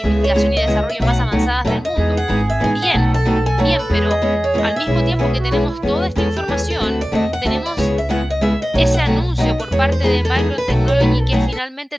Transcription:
X:1
M:3/4
L:1/8
Q:"Swing" 1/4=186
K:E
V:1 name="Steel-string acoustic guitar"
e c2 d2 e | f4 e d- | d f2 e g f- | f a2 g c B- |
B d2 c d e- | e4- e z | z2 A =G ^G A | B =d ^d f e =d |
c e f d e d | c f z2 d B | c =c B A G B | A c B A G A |]
V:2 name="Accordion"
z6 | z6 | G6 | A6 |
G6 | E2 G F E2 | z6 | z6 |
z6 | z6 | z6 | z6 |]
V:3 name="Steel-string acoustic guitar"
[C,G,B,EG] z [C,G,B,EG] z [C,G,B,EG] z | [B,,F,A,DF] z [B,,F,A,DF] z [B,,F,A,DF] z | [E,B,DG] z [E,B,DG] z [E,B,DG] z | [B,,F,A,DF] z [B,,F,A,DF] z [B,,F,A,DF] z |
[E,B,CG] z [E,B,CG] z [E,B,CG] z | [E,B,CG] z [E,B,CG] z [E,B,CG] z | [E,B,CG] z [E,B,CG] z [E,B,CG] z | [=D,A,=CFA] z [D,A,CFA] z [D,A,CFA] z |
[C,G,B,EG] z [C,G,B,EG] z [C,G,B,EG] z | [B,,F,A,DF] z [B,,F,A,DF] z [B,,F,A,DF] z | [E,B,DG] z [E,B,DG] z [E,B,DG] z | [B,,F,A,DF] z [B,,F,A,DF] z [B,,F,A,DF] z |]
V:4 name="Steel-string acoustic guitar"
[C,G,B,EG] z [C,G,B,EG] z [C,G,B,EG] z | [B,,D,F,B,DA] z [B,,D,F,B,DA] z [B,,D,F,B,DA] z | [E,G,B,DG] z [E,G,B,DG] z [E,G,B,DG] z | [B,,D,F,B,DA] z [B,,D,F,B,DA] z [B,,D,F,B,DA] z |
[E,G,CGc] z [E,G,CGc] z [E,G,CGc] z | [E,G,CGc] z [E,G,CGc] z [E,G,CGc] z | [E,G,CGc] z [E,G,CGc] z [E,G,CGc] z | [=D,A,=CFA] z [D,A,CFA] z [D,A,CFA] z |
[C,G,B,EG] z [C,G,B,EG] z [C,G,B,EG] z | [B,,D,F,B,DA] z [B,,D,F,B,DA] z [B,,D,F,B,DA] z | [E,G,B,DG] z [E,G,B,DG] z [E,G,B,DG] z | [B,,D,F,B,DA] z [B,,D,F,B,DA] z [B,,D,F,B,DA] z |]
V:5 name="Upright bass" clef=bass
C,,6 | B,,,2 C,,2 D,,2 | E,,2 G,,,2 A,,,2 | B,,,6 |
E,,6 | B,,,6 | E,,2 E,,2 D,,2 | =D,,2 E,,2 D,,2 |
C,,6 | B,,,6 | E,,6 | B,,,6 |]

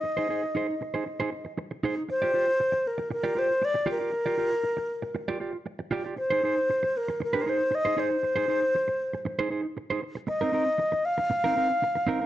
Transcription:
X:1
M:4/4
L:1/16
Q:1/4=117
K:Bbmix
V:1 name="Alto flute"
e12 z4 | c6 B2 B2 c2 d2 B2- | B8- B2 z6 | c6 B2 B2 c2 e2 c2- |
c8- c2 z6 | e6 f8- f2 |]
V:2 name="Clean electric guitar"
z [EAc] [EAc] z [EAc] z2 [EAc] z [EAc] z4 [EAc] z | z [FGd] [FGd] z6 [FGd] [FGd] z3 [FGd] [FGd] | z [FGd] [FGd] z6 [FGd] [FGd] z3 [FGd] [FGd] | z [EAc] [EAc] z6 [EAc] [EAc] z2 [EAc] [EAc] z |
z [EAc] [EAc] z6 [EAc] [EAc] z2 [EAc] z2 | z [CEB] [CEB] z6 [CEB] [CEB] z3 [CEB] B |]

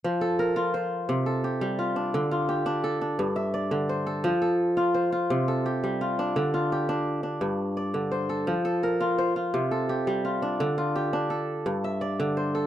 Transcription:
X:1
M:12/8
L:1/8
Q:3/8=114
K:F
V:1 name="Kora"
z A B2 c3 A G2 F D- | D F G2 A D2 e d2 c A- | A A3 c F2 A G2 F D- | D F G3 D2 z d2 c A- |
A A B2 c F2 A G2 F D- | D F G2 A3 e d2 c A |]
V:2 name="Kora" clef=bass
F,2 z F2 z C,2 z G,2 z | D,2 z D2 z G,,2 z D,2 z | F,2 z F2 z C,2 z G,2 z | D,2 z D2 z G,,2 z D,2 z |
F,2 z F2 z C,2 z G,2 z | D,2 z D2 z G,,2 z D,2 z |]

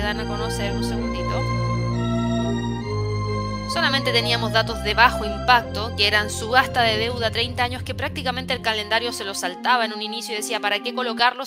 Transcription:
X:1
M:3/4
L:1/8
Q:1/4=65
K:Fm
V:1 name="Violin section"
g'2 c''2 b'2 | c''3 a' g'2 | g'2 f'2 z2 | z2 a2 a2 |]
V:2 name="Violin section"
g2 c'2 b2 | c'3 a g2 | g2 f2 z2 | F2 A2 G2 |]
V:3 name="Viola section"
B2 c2 =e G | A c d e =e2 | c4- c z | z2 [CF]2 [CF]2 |]
V:4 name="Cello section" clef=bass
B,,6 | A,,2 B,,2 C,2 | F,,2 B,, A,, G,, F,, | A, C B, A, C B, |]
V:5 name="Double bass section" clef=bass
B,,,6 | A,,,2 B,,,2 C,,2 | F,,,6 | F,,,2 z4 |]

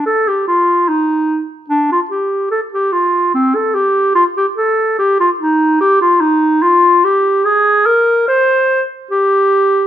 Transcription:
X:1
M:4/4
L:1/16
Q:1/4=73
K:Fmix
V:1 name="Clarinet"
A G F2 E3 z D F G2 A G F2 | C A G2 F G A2 G F E2 G F E2 | [K:Gphr] F2 G2 A2 B2 c3 z G4 |]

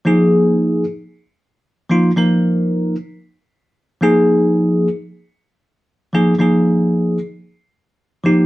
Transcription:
X:1
M:4/4
L:1/8
Q:1/4=114
K:Eb
V:1 name="Tine electric piano"
[F,B,EA]3 z4 [F,B,EF] | [F,B,EB]3 z4 [F,B,EA]- | [F,B,EA]2 z4 z [F,B,EA] | [F,B,EA]3 z4 [F,B,EG] |]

